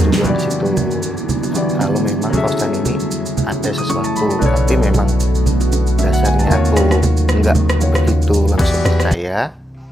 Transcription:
Already playing: C#3 D#3 F#3 A#3 D#4 F4 F#4 G#4 C#5
0.00 D#2
0.12 snare, shaker
0.21 D3 E3 G3 B3 E4 F#4, low conga, shaker
0.27 G4 D5
0.39 shaker
0.51 low bongo, shaker
0.65 shaker
0.77 high bongo, low conga, shaker
0.91 shaker
1.03 shaker
1.17 shaker
1.29 low conga, shaker
1.43 high bongo, shaker
1.53 E3 B3 F#4 G4 D5, low bongo, shaker
1.69 shaker
1.81 high bongo, low bongo, shaker
1.96 shaker
2.08 shaker
2.22 shaker
2.30 C#3 F#3 A3 C#4 E4 G#4, low conga, shaker
2.35 A4 E5
2.47 shaker
2.59 low bongo, shaker
2.74 shaker
2.85 high bongo, low conga, shaker
3.00 shaker
3.11 shaker
3.26 shaker
3.37 low conga, shaker
3.52 high bongo, shaker
3.63 low bongo, shaker
3.78 D#6, shaker
3.89 C#6, high bongo, low bongo, shaker
4.04 A5, shaker
4.16 B5, shaker
4.30 A5, shaker
4.39 B1 B2 D3 B3 D4 F#4, low conga, shaker
4.44 A4 C#5
4.56 shaker
4.68 low bongo, shaker
4.83 shaker
4.94 high bongo, low conga, shaker
5.08 shaker
5.20 shaker
5.35 shaker
5.46 low conga, shaker
5.61 high bongo, shaker
5.72 low bongo, shaker
5.87 shaker
5.98 E5, high bongo, low bongo, shaker
6.13 F#5, shaker
6.25 G#5, shaker
6.39 A5, shaker
6.47 D#2 C#3 D#3 F#3 A#3 D#4 F4, low conga, shaker
6.52 F#4 C#5
6.65 shaker
6.76 cross-stick, shaker
6.91 cross-stick, shaker
7.03 high bongo, low conga, shaker
7.17 shaker
7.29 cross-stick, shaker
7.43 shaker
7.55 low conga, shaker
7.69 cross-stick, high bongo, shaker
7.79 D#3 A#3 F4 F#4 C#5, low bongo, shaker
7.95 cross-stick, shaker
8.07 high bongo, low bongo, shaker
8.22 shaker
8.34 shaker
8.48 shaker
8.58 E2 E3 B3 F#4 G4 D5, kick, crash, shaker
8.74 shaker
8.85 E2, cross-stick, shaker
9.00 cross-stick, shaker

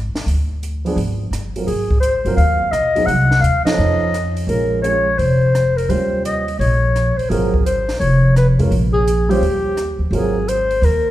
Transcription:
Already playing: G#1
0.15 muted upright bass stroke, snare, open hi-hat
0.26 D2, open hi-hat
0.63 closed hi-hat
0.85 F3 B3 D4 G#4, open hi-hat
0.96 G#1, open hi-hat
1.31 G1, cross-stick, closed hi-hat
1.56 F#3 C4 F4 A#4, open hi-hat
1.67 G#1 G#4, open hi-hat
1.91 kick
2.00 C5, closed hi-hat
2.25 G1 F#3 C4 F4 A#4, open hi-hat
2.37 D#2 F5, open hi-hat
2.72 B1 D#5, cross-stick, closed hi-hat
2.95 F#3 C4 D#4 G#4, open hi-hat
3.06 C2 F#5, open hi-hat
3.31 snare
3.41 D#2 F5, closed hi-hat
3.65 F3 C#4 D#4 A4 D#5, snare, ride
3.78 F2
4.14 cross-stick, closed hi-hat
4.37 open hi-hat
4.47 A#1 G#3 C#4 F4 A#4, open hi-hat
4.82 G#3 C#4 F4 C#5, closed hi-hat
5.18 F1 C5, open hi-hat
5.55 cross-stick, closed hi-hat
5.77 A#4, open hi-hat
5.89 D#2 G3 C#4 F4 C5, open hi-hat
6.25 D#5, closed hi-hat
6.48 open hi-hat
6.59 A#1 C#5, open hi-hat
6.96 cross-stick, closed hi-hat
7.18 C5, open hi-hat
7.30 G#1 F#3 C4 F4 G#4 A#4, open hi-hat
7.54 kick
7.66 C5, closed hi-hat
7.89 snare, open hi-hat
8.00 F1 C#5, open hi-hat
8.36 B4, cross-stick, closed hi-hat
8.59 F2 G#3 C#4 F4 A#4, open hi-hat
8.71 A#1, open hi-hat
8.94 G#4
9.08 closed hi-hat
9.29 G3 C#4 F4 G4 C5, open hi-hat
9.41 D#2, open hi-hat
9.77 cross-stick, closed hi-hat
9.99 D#2
10.11 G#1 F#3 C4 F4 G#4 A#4, open hi-hat
10.48 C5, closed hi-hat
10.71 open hi-hat
10.82 D#2 A#4, open hi-hat

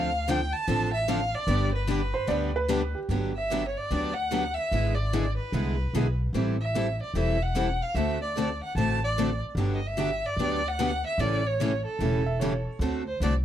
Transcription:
Already playing: D2 F5
0.28 D3 F3 C4 D4 A4 G5
0.53 A5
0.68 A1 D3 F3 C4 D4 A4
0.94 E5
1.08 D3 F3 C4 D4 A4 F5
1.35 D5
1.47 G1 D3 G3 B3 D4 G4
1.75 B4
1.87 D3 G3 B3 D4 G4
2.14 C5
2.27 D2 D3 G3 B3 D4 G4 D5
2.56 B4
2.68 D3 G3 B3 D4 G4
2.95 G4
3.09 G1 D3 F#3 B3 D4 G4
3.36 E5
3.51 D3 F#3 B3 D4 G4
3.68 C#5
3.77 D5
3.91 D2 D3 F#3 B3 D4 G4
4.14 F#5
4.31 D3 F#3 B3 D4 G4
4.54 E5
4.71 G#1 D3 G#3 B3 E4 G#4
4.95 D5
5.13 D3 G#3 B3 E4 G#4
5.37 B4
5.52 C2 D3 G#3 B3 E4 G#4
5.93 B1 D3 G#3 B3 E4 G#4
6.33 A1 E3 G3 C4 E4 A4
6.61 E5
6.75 E3 G3 C4 E4 A4
7.03 D5
7.14 E1 E3 G3 C4 E4 A4
7.18 E5
7.43 F#5
7.55 E3 G3 C4 E4 A4
7.83 F5
7.95 D2 D3 A3 C4 F#4 A4 E5
8.22 D5
8.37 D3 A3 C4 F#4 A4
8.64 F#5
8.75 A1 D3 A3 C4 F#4 A4 A5
9.04 D5
9.18 D3 A3 C4 F#4 A4
9.55 G1 D3 F#3 B3 D4 G4
9.75 D#5
9.87 E5
9.97 D3 F#3 B3 D4 G4
10.26 D5
10.37 D2 D3 F#3 B3 D4 G4
10.68 F#5
10.79 D3 F#3 B3 D4 G4
11.07 E5
11.18 A1 C#3 E3 G3 A3 C#4 E4 G4 A4 D5
11.47 C#5
11.60 C#3 E3 G3 A3 C#4 E4 G4 A4
11.86 A4
11.99 E1 C#3 E3 G3 A3 C#4 E4 G4 A4
12.26 E5
12.40 C#3 E3 G3 A3 C#4 E4 G4 A4 C#5
12.79 D2 D3 A3 C4 F#4 A4
13.08 C5
13.20 C2 D3 A3 C4 F#4 A4 D5

